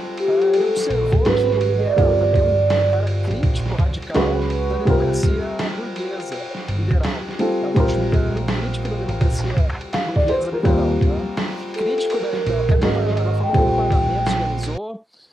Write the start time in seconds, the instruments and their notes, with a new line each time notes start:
Already playing: upright piano G3 C4 F4 A4
0.17 vibraphone G4, ride
0.42 ride
0.54 vibraphone A4, ride
0.77 snare
0.89 fretless electric bass A#1, ride
1.13 kick, ride
1.25 fretless electric bass G#1, upright piano G#3 C#4 F#4 B4, vibraphone B4, snare, hi-hat pedal, ride
1.50 snare
1.61 ride
1.78 vibraphone D#5
1.86 vibraphone D5
1.96 fretless electric bass G1, upright piano G3 C4 F4 A4, kick, ride
2.06 upright piano A#4
2.34 kick, ride
2.70 snare, hi-hat pedal, ride
3.07 ride
3.30 fretless electric bass A1, ride
3.43 fretless electric bass A#1, kick, ride
3.66 snare
3.78 kick, ride
4.02 ride
4.14 fretless electric bass C#2, upright piano G#3 C#4 F#4 B4, snare, hi-hat pedal, ride
4.39 snare
4.50 ride
4.85 fretless electric bass C2, upright piano G3 C4 F4 A#4, kick, ride
5.23 kick, ride
5.59 snare, hi-hat pedal, ride
5.96 ride
6.20 ride
6.32 ride
6.55 snare
6.68 fretless electric bass G1, ride
6.91 kick, ride
7.04 snare, hi-hat pedal, ride
7.29 snare
7.39 upright piano G3 C4 F4 A4, ride
7.74 fretless electric bass A#1, upright piano G3 C4 F4 A#4, kick, ride
8.12 kick, ride
8.37 ride
8.48 snare, hi-hat pedal, ride
8.85 ride
9.08 fretless electric bass A1, ride
9.21 fretless electric bass A#1, kick, ride
9.44 snare
9.57 kick, ride
9.81 ride
9.93 upright piano F5, snare, hi-hat pedal, ride
10.16 upright piano D5, kick, snare
10.28 upright piano C5, ride
10.52 upright piano A#4
10.63 fretless electric bass D#2, upright piano G3 A#3 C4 F4, kick, ride
11.01 kick, ride
11.37 snare, hi-hat pedal, ride
11.74 vibraphone A4, ride
11.98 ride
12.10 vibraphone A#4, ride
12.33 snare
12.46 fretless electric bass A#1, ride
12.69 kick, ride
12.81 fretless electric bass G#1, upright piano G#3 C#4 F#4 A#4, vibraphone D#5, snare, hi-hat pedal, ride
13.07 snare
13.17 ride
13.43 vibraphone G5
13.53 fretless electric bass A#1, upright piano G3 C4 F4 A4, kick, ride
13.91 kick, ride
14.26 snare, hi-hat pedal, ride
14.63 ride